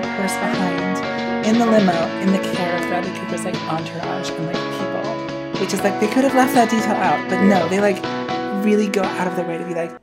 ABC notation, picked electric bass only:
X:1
M:4/4
L:1/16
Q:"Swing 16ths" 1/4=120
K:Alyd
V:1 name="Picked electric bass" clef=bass
F,,,4 F,,,2 F,,,2 F,,,2 F,,,2 F,,,2 F,,,2 | A,,,2 z A,,, A,,,2 G,,,2 A,,,2 A,,,2 A,,,2 A,,,2 | C,,2 z C,, C,,2 B,,,2 C,,2 C,,2 C,,2 B,,,2- | B,,,2 z B,,, B,,,2 B,,,2 B,,,2 B,,,2 B,,,2 B,,,2 |
B,,,2 B,,,2 z4 B,,,2 z6 |]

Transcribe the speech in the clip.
purse behind in the limo in the care of Bradley Cooper's like entourage and like people, which is like they could have left that detail out, but Yeah. no, they like really go out of their way to be like,